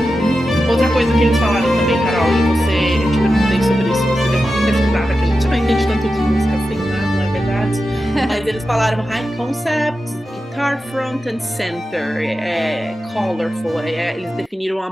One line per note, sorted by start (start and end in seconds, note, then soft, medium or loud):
0.00 0.48 F1 loud
0.00 0.45 F2 medium
0.00 0.48 F2 loud
0.00 0.45 A3 medium
0.00 1.03 C4 loud
0.00 1.01 F4 medium
0.06 0.21 A#4 medium
0.06 0.22 A#4 loud
0.06 0.21 A#5 loud
0.20 0.49 C5 loud
0.20 0.48 C5 loud
0.20 0.48 C6 loud
0.48 1.01 D#2 medium
0.48 1.06 D#2 medium
0.48 0.75 D5 loud
0.48 0.77 D5 loud
0.48 0.57 D6 loud
0.76 0.92 C5 loud
0.76 0.83 C5 medium
0.76 0.92 C6 loud
0.90 1.04 A4 loud
0.90 0.97 A4 medium
0.90 1.06 A5 loud
1.01 2.13 A#3 medium
1.01 2.14 F4 medium
1.01 1.32 A#4 loud
1.05 1.58 D2 medium
1.05 1.61 D2 medium
1.05 2.76 A#3 loud
1.05 1.33 A#4 loud
1.05 1.34 A#5 loud
1.33 1.41 D5 loud
1.33 1.62 D5 loud
1.33 1.62 D6 loud
1.61 2.18 F1 loud
1.61 2.18 F2 loud
1.61 2.15 F2 medium
1.61 1.91 C5 loud
1.61 1.90 C5 loud
1.61 1.90 C6 loud
1.90 2.03 A#4 loud
1.90 2.05 A#4 loud
1.90 2.04 A#5 loud
2.04 2.20 A4 loud
2.04 2.19 A4 loud
2.04 2.11 A5 loud
2.14 2.72 A#3 medium
2.14 3.27 D#4 medium
2.14 3.28 G4 medium
2.18 2.72 D#2 medium
2.18 2.76 D#2 loud
2.18 2.33 G4 loud
2.18 2.34 G4 loud
2.18 2.33 G5 loud
2.32 2.47 A4 loud
2.32 2.47 A4 medium
2.32 2.48 A5 loud
2.46 2.61 A#4 loud
2.46 2.62 A#5 loud
2.60 2.75 D5 loud
2.60 2.76 D5 loud
2.60 2.77 D6 medium
2.75 3.32 D2 loud
2.75 3.28 D2 medium
2.75 4.46 A3 medium
2.75 3.02 C5 loud
2.75 3.03 C5 medium
2.75 3.04 C6 loud
3.03 3.19 A#4 medium
3.03 3.18 A#4 loud
3.03 3.19 A#5 loud
3.17 3.32 G4 medium
3.17 3.30 G4 medium
3.17 3.33 G5 loud
3.28 4.40 A3 medium
3.28 4.41 D#4 medium
3.28 3.60 A4 loud
3.28 3.40 A4 loud
3.32 3.88 C2 medium
3.32 3.89 C2 medium
3.32 3.85 C2 medium
3.32 3.60 A5 loud
3.60 3.90 A#4 medium
3.60 3.69 A#4 medium
3.60 3.89 A#5 loud
3.88 4.45 C2 medium
3.88 4.42 C3 medium
3.88 4.45 C3 loud
3.88 4.17 C5 loud
3.88 4.18 C6 loud
4.18 4.30 D5 loud
4.18 4.32 D5 loud
4.18 4.33 D6 loud
4.31 4.45 D#5 loud
4.31 4.38 D#5 medium
4.31 4.40 D#6 loud
4.42 5.55 A#3 medium
4.42 5.55 E4 medium
4.42 5.56 G4 medium
4.42 4.74 C#5 loud
4.46 4.99 C#2 medium
4.46 5.02 C#2 loud
4.46 5.03 C#2 medium
4.46 5.02 A#3 medium
4.46 4.75 C#5 loud
4.46 4.75 C#6 loud
4.75 4.90 A4 medium
4.75 4.89 A4 loud
4.75 4.89 A5 medium
4.89 5.05 A#4 medium
4.89 5.04 A#4 medium
4.89 5.04 A#5 medium
5.03 5.59 C#2 medium
5.03 5.56 C#3 medium
5.03 5.60 C#3 medium
5.03 6.16 A#3 medium
5.03 5.32 A4 medium
5.03 5.31 A4 medium
5.03 5.31 A5 loud
5.32 5.37 G4 medium
5.32 5.46 G4 medium
5.32 5.46 G5 loud
5.45 5.51 F#4 medium
5.45 5.60 F#4 medium
5.45 5.60 F#5 medium
5.56 6.14 A#3 medium
5.56 6.14 D4 medium
5.56 6.16 G4 medium
5.56 5.88 G4 loud
5.56 5.88 G4 medium
5.60 6.14 D2 medium
5.60 6.17 D2 medium
5.60 5.89 G5 loud
5.88 5.94 A4 medium
5.88 5.95 A4 medium
5.88 6.04 A5 loud
6.03 6.17 G4 medium
6.03 6.20 G4 medium
6.03 6.19 G5 medium
6.14 6.72 A3 medium
6.14 6.72 D4 medium
6.14 6.74 F#4 medium
6.14 6.32 F#4 medium
6.18 6.75 D2 medium
6.18 6.72 D2 medium
6.18 6.75 D2 medium
6.18 6.75 D4 medium
6.18 6.32 F#4 medium
6.18 6.24 F#5 loud
6.33 6.47 G4 medium
6.33 6.46 G4 medium
6.33 6.47 G5 medium
6.46 6.74 A4 medium
6.46 6.55 A4 medium
6.46 6.76 A5 loud
6.72 9.04 A#3 medium
6.72 9.05 D4 medium
6.72 9.06 G4 medium
6.72 7.33 A4 medium
6.76 7.35 G1 medium
6.76 7.31 G2 medium
6.76 7.35 G2 medium
6.76 8.86 D4 medium
6.76 7.36 A4 loud
6.76 7.34 A5 loud
7.34 7.92 A#1 medium
7.34 7.89 A#2 medium
7.34 7.92 A#2 medium
7.34 8.81 G4 medium
7.34 8.50 G4 medium
7.34 8.82 G5 medium
7.93 8.51 D2 medium
7.93 8.48 D3 medium
7.93 8.51 D3 medium
8.51 9.09 A#1 medium
8.51 9.06 A#2 medium
8.51 9.09 A#2 medium
8.51 8.57 D5 medium
8.67 8.82 D#5 medium
8.80 8.95 D5 medium
8.96 9.11 C5 medium
9.09 9.61 A#2 medium
9.09 9.58 A#2 soft
9.09 10.21 A#3 soft
9.09 9.39 D4 soft
9.09 10.22 D4 soft
9.09 9.38 F4 soft
9.09 10.22 F4 soft
9.09 9.38 A#4 soft
9.09 9.40 D5 medium
9.38 9.67 D4 soft
9.38 9.66 F4 soft
9.38 9.67 A#4 soft
9.38 9.53 D#5 medium
9.54 9.66 F5 medium
9.67 10.18 A#2 medium
9.67 10.16 A#2 soft
9.67 9.95 D4 soft
9.67 9.95 F4 soft
9.67 9.96 A#4 soft
9.67 9.75 F5 medium
9.95 10.25 D4 soft
9.95 10.25 F4 soft
9.95 10.25 A#4 soft
9.95 10.10 D#5 medium
10.10 10.25 D5 medium
10.23 10.75 A#2 medium
10.23 10.73 A#2 soft
10.23 10.53 C4 medium
10.23 11.36 C4 soft
10.23 11.36 D#4 soft
10.23 10.52 G4 soft
10.23 10.53 C5 soft
10.23 10.52 D#5 medium
10.52 10.81 C4 soft
10.52 10.80 G4 soft
10.52 10.81 C5 soft
10.52 10.58 F5 medium
10.68 10.83 G5 medium
10.82 11.30 A#2 soft
10.82 11.33 A#2 medium
10.82 11.10 C4 soft
10.82 11.10 G4 soft
10.82 11.09 C5 soft
10.82 11.13 D5 medium
11.11 11.39 C4 soft
11.11 11.39 G4 soft
11.11 11.38 C5 soft
11.11 11.41 D#5 medium
11.39 11.86 A2 soft
11.39 11.90 A2 medium
11.39 11.67 D#4 soft
11.39 11.66 F4 soft
11.39 11.67 C5 soft
11.39 11.67 F5 medium
11.67 11.95 D#4 soft
11.67 11.95 F4 soft
11.67 11.96 C5 soft
11.67 11.98 G5 medium
11.96 12.43 A2 soft
11.96 12.46 A2 medium
11.96 12.23 D#4 soft
11.96 12.23 F4 soft
11.96 12.24 C5 soft
11.96 12.24 A5 medium
12.24 12.51 D#4 soft
12.24 12.52 F4 soft
12.24 12.52 C5 soft
12.24 12.30 A#5 medium
12.39 12.54 A5 medium
12.52 13.00 A2 soft
12.52 13.03 A2 medium
12.52 13.35 C4 soft
12.52 12.79 D#4 medium
12.52 13.35 D#4 soft
12.52 12.79 F4 medium
12.52 12.80 C5 soft
12.52 12.81 G5 medium
12.80 13.08 D#4 soft
12.80 13.09 F4 soft
12.80 13.09 C5 soft
12.80 13.09 F5 medium
13.09 13.57 A2 soft
13.09 13.60 A2 medium
13.09 13.37 D#4 soft
13.09 13.37 F4 soft
13.09 13.37 C5 soft
13.09 13.26 D5 medium
13.25 13.37 D#5 medium
13.38 13.66 D#4 soft
13.38 13.65 F4 soft
13.38 13.66 C5 soft
13.38 13.54 D5 medium
13.53 13.65 C5 medium
13.65 14.14 A#2 soft
13.65 14.17 A#2 medium
13.65 14.46 A#3 soft
13.65 13.94 D4 soft
13.65 14.46 D4 soft
13.65 13.93 F4 soft
13.65 13.94 A#4 soft
13.65 13.96 D5 medium
13.94 14.22 D4 soft
13.94 14.23 F4 soft
13.94 14.23 A#4 soft
13.94 14.10 D#5 medium
14.08 14.21 F5 medium
14.22 14.46 A#2 soft
14.22 14.46 A#2 medium
14.22 14.46 D4 soft
14.22 14.46 F4 soft
14.22 14.46 A#4 soft
14.22 14.46 F5 medium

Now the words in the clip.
Outra coisa que eles falaram também, Carol, e você, eu te perguntei sobre isso, você deu uma pesquisada que a gente não entende tanto de música assim, né? Não é verdade? Mas eles falaram high concept, guitar front and center, é, colorful, é, eles definiram a